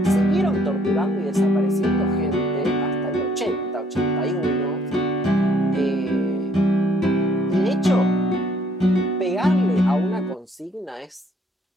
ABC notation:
X:1
M:4/4
L:1/16
Q:1/4=93
K:Bphr
V:1 name="Nylon-string guitar"
[E,,B,,E,G,B,G]3 [E,G,B,G]2 [E,G,B,G]3 [E,G,B,G]3 [E,,B,,E,G,B,G]3 [D,B,DF]2 | [D,B,DF]3 [B,DF]2 [B,DF]3 [D,B,DF]3 [D,B,DF]3 [D,B,DF]2 | [C,E,G,CE]3 [G,CE]2 [G,CE]3 [E,G,CE]3 [C,E,G,CE]3 [E,G,CE]2 | [B,,F,B,DF]3 [B,DF]3 [F,B,DF] [B,DF]3 [F,B,DF]2 [F,B,DF]4 |]